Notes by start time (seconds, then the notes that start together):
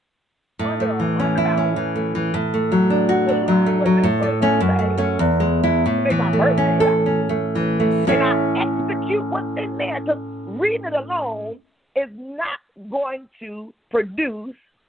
0.59 A2
0.80 A3
1.00 E3
1.20 C#4
1.38 E4
1.57 C#4
1.76 E3
1.96 A3
2.15 E3
2.34 A2
2.54 A3
2.72 F#3
2.90 D4
3.09 F#4
3.29 D4
3.48 F#3
3.66 A3
3.86 F#3
4.03 A2
4.23 A3
4.42 A3 C#4
4.61 F#2
4.79 A3
4.98 A3 C#4
5.19 E2
5.40 G#3
5.63 G#3 E4
5.86 A2
6.10 E3
6.33 A3
6.58 C#4
6.80 A4
7.06 C#4
7.29 A3
7.55 E3
7.80 A3
8.07 A2 C#4 E4 A4 C#5